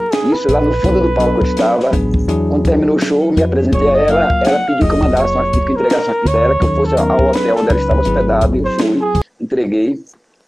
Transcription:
Already playing: A#4
0.12 G#4, snare, closed hi-hat
0.33 B4
0.48 A#1, closed hi-hat
0.83 B1 F#3 B3 D4 A4, kick, closed hi-hat
1.18 F#3 B3 D4 A4, closed hi-hat
1.41 kick
1.57 snare, closed hi-hat
1.80 snare
1.91 A1 F#3 B3 D4 G#4, kick, closed hi-hat
2.14 kick
2.28 E2 F#3 D4 E4 G#4, closed hi-hat
2.65 kick, closed hi-hat
3.01 snare, closed hi-hat
3.22 E4 A#4
3.36 F2 F#4 B4, closed hi-hat
3.58 D4 G#4
3.71 F#1 F#3 A#3 F4 G#4 C#5, kick, closed hi-hat
3.94 D#5
4.08 F#3 A#3 F4 A#4 F5, closed hi-hat
4.30 kick
4.45 F#5, snare, closed hi-hat
4.68 F5
4.80 F1 F#3 A#3 F4 G#4 D#5, kick, open hi-hat
5.03 kick
5.17 C#5, closed hi-hat
5.53 kick, closed hi-hat
5.76 A#4
5.90 snare, closed hi-hat
6.25 D2 C#5, closed hi-hat
6.60 D#2 F#3 C#4 D#4 A4, kick, closed hi-hat
6.85 A4
6.97 F#3 B3 C#4 D#4 A#4, closed hi-hat
7.19 kick
7.33 B4, snare, closed hi-hat
7.55 A4, snare
7.68 C#2 F#3 C#4 D#4 B4, kick, closed hi-hat
7.91 kick
8.05 G#1 F#3 C4 E4 G#4, closed hi-hat
8.41 kick, closed hi-hat
8.64 C5
8.79 snare, closed hi-hat
9.01 G#4
9.15 C2, kick, closed hi-hat

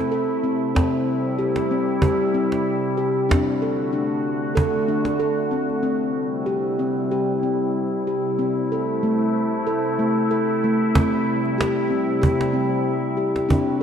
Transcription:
Already playing: C3 A3 C4 E4
0.12 A4
0.44 C4
0.75 G3 C4 E4, cajon bass, cajon slap
1.39 G4, cajon slap
1.56 cajon slap
1.71 C4
2.02 G4, cajon bass
2.34 C4
2.52 cajon slap
2.97 G4
3.29 D3 A3 C4 D4 F#4, cajon bass, cajon slap
3.62 A4
3.93 D4
4.55 A4, cajon bass
4.74 cajon slap
4.88 D4, cajon slap
5.05 cajon slap
5.19 A4, cajon slap
5.51 C4, cajon slap
5.70 cajon slap
5.83 C3 G3 C4 E4
6.46 G4
6.79 C4
7.11 G4
7.43 C4
8.07 G4
8.36 C3 A3 C4
8.72 A4
9.03 A3
9.67 A4
9.99 A3
10.31 A4
10.64 A3
10.94 C3 G3 C4, cajon bass
11.14 cajon slap
11.45 cajon slap
11.58 G4, cajon slap
11.90 C4, cajon slap
12.22 G4, cajon bass
12.41 cajon slap
12.53 C4
13.17 G4
13.36 cajon slap
13.49 D3 A3 C4 D4 F#4, cajon bass

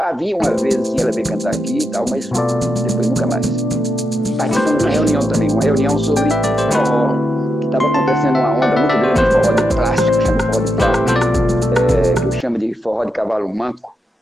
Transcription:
0.40 G3 A3 C4 E4 G4, low conga, shaker
0.46 B4 C5
0.58 high conga, shaker
0.71 high conga, shaker
0.85 shaker
0.98 low conga, shaker
1.13 shaker
1.25 high conga, low conga, shaker
1.40 shaker
1.53 low conga, shaker
1.67 shaker
1.80 shaker
1.94 shaker
2.07 high conga, shaker
2.21 shaker
2.31 B2 B3 D4 F4, high conga, shaker
2.36 A4 D5
2.49 shaker
2.62 low conga, shaker
2.76 high conga, shaker
2.89 high conga, shaker
3.03 shaker
3.16 low conga, shaker
3.31 shaker
3.43 high conga, low conga, shaker
3.58 shaker
3.71 low conga, shaker
3.85 shaker
3.98 shaker
4.12 shaker
4.25 high conga, shaker
4.40 shaker
4.49 A3 C4 E4 G4, high conga, shaker
4.55 B4 C5
4.67 shaker
4.80 A1, low conga, shaker
4.94 high conga, shaker
5.07 high conga, shaker
5.21 shaker
5.34 low conga, shaker
5.49 shaker
5.61 high conga, low conga, shaker
5.76 shaker
5.89 low conga, shaker
6.03 shaker
6.17 D5 G5, shaker
6.30 B4 E5, shaker
6.43 A4 D5, high conga, shaker
6.58 G4 C5, shaker
6.68 D3 A3 C4 E4 F#4 B4, high conga, shaker
6.72 E4 F#4 B4
6.85 shaker
7.80 C6
7.94 A5
8.08 F#5
8.35 E5
8.62 C5 D5 F#5
8.76 B4 E5
8.89 A4 D5 E5
9.04 F#4 C5
9.15 A1 A3 C4 E4 G4 B4 C5, kick, low conga, shaker
9.30 high conga, shaker
9.43 D5, high conga, shaker
9.57 cross-stick, shaker
9.70 C5, kick, low conga, shaker
9.85 shaker
9.98 C5, cross-stick, high conga, low conga, shaker
10.13 shaker
10.25 kick, low conga, shaker
10.39 cross-stick, shaker
10.53 A4, shaker
10.67 shaker
10.78 A3 E4 G4 B4 C5, kick, high conga, shaker
10.94 cross-stick, shaker
11.06 B1 B2 B3 D4 F4 A4 C5, high conga, shaker
11.16 D5
11.21 cross-stick, shaker
11.34 F4, kick, low conga, shaker
11.49 high conga, shaker
11.62 A4, high conga, shaker
11.76 cross-stick, shaker
11.89 kick, low conga, shaker
12.04 shaker
12.16 cross-stick, high conga, low conga, shaker
12.31 shaker

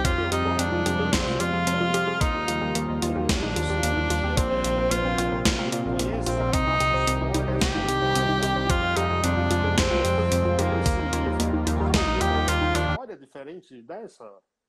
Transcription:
Already playing: C3 G3
0.05 F2 F3 G#3 C4 F4, kick, closed hi-hat
0.18 F2 F4
0.32 F2 D#4 G4, closed hi-hat
0.45 F2 G#4
0.59 F2 C4 D4, closed hi-hat
0.72 F2 F4
0.86 F2 G4, closed hi-hat
0.99 F2 G#4
1.13 F2 C4, kick, snare, closed hi-hat
1.26 C2 F4
1.40 F2 F4 G4, closed hi-hat
1.53 F2 G#4
1.67 F2 C4, closed hi-hat
1.81 F2 F4
1.94 F2 G4, closed hi-hat
2.08 F2 G#4
2.21 D#2 D#3 A#3 D#4, kick, closed hi-hat
2.34 D#2 D#4
2.48 D#2 F4, closed hi-hat
2.62 D#2 G4
2.75 D#2 A#3, closed hi-hat
2.89 D#2 D#4
3.02 D#2 F4, closed hi-hat
3.16 D#2 G4
3.29 D#2 A#3 D4, kick, snare, closed hi-hat
3.43 A#1 D#4
3.56 D#2 F4, closed hi-hat
3.70 D#2 G4
3.83 D#2 A#3, closed hi-hat
3.97 D#2 D#4
4.10 D#2 F4, closed hi-hat
4.24 D#2 G4
4.37 A#1 A#2 C3 A#3 C4 F4, kick, closed hi-hat
4.51 A#1 C4
4.64 A#1 F4, closed hi-hat
4.78 A#1 A#4
4.91 A#1 A#3 F4, closed hi-hat
5.05 A#1 C4
5.18 A#1 F4, closed hi-hat
5.32 A#1 A#4
5.45 F2 A#3, kick, snare, closed hi-hat
5.59 A#2 C4
5.72 A#2 F4, closed hi-hat
5.86 A#1 A#4
5.99 A#1 A#3, closed hi-hat
6.13 A#1 C4
6.26 A#1 C4 F4, closed hi-hat
6.40 A#1 A#4
6.53 C2 C3 D#3 G3 C4 D#4 G4, kick, closed hi-hat
6.67 C2 D#4
6.80 C2 G4, closed hi-hat
6.94 C2 C5
7.07 C2 C4, closed hi-hat
7.21 C2 D#4
7.34 C2 D#4, closed hi-hat
7.48 C2 C5
7.61 C2 C4 G4, kick, snare, closed hi-hat
7.75 G1 D#4
7.88 C2 G4, closed hi-hat
8.02 C2 C5
8.15 C2 C4, closed hi-hat
8.29 C2 D#4
8.42 C2 G4, closed hi-hat
8.56 C2 C5
8.70 F2 C3 F3 G#3 C4 F4, kick, closed hi-hat
8.83 F2 F4
8.97 F2 D#4 G4, closed hi-hat
9.10 F2 G#4
9.24 F2 C4 D4, closed hi-hat
9.37 F2 F4
9.51 F2 F4, closed hi-hat
9.64 F2 G#4
9.78 F2 C4, kick, snare, closed hi-hat
9.91 C2 F4
10.05 F2 G4, closed hi-hat
10.18 F2 G#4
10.32 F2 C4, closed hi-hat
10.45 F2 F4
10.59 F2 A#3 G4, closed hi-hat
10.72 F2 G#4
10.86 D#2 D#3 G3 A#3, kick, closed hi-hat
10.99 D#2 D#4
11.13 D#2 F4, closed hi-hat
11.26 D#2 G4
11.40 D#2 A#3, closed hi-hat
11.53 D#2 D#4
11.67 D#2 D#4, closed hi-hat
11.80 D#2 G4
11.94 D#2 A#3 D#4, kick, snare, closed hi-hat
12.07 A#1 D#4
12.21 D#2 F4 G4, closed hi-hat
12.34 D#2 G4
12.48 D#2 A#3 F4, closed hi-hat
12.61 D#2 D#4
12.75 D#2 D4 F4, closed hi-hat
12.88 D#2 G4

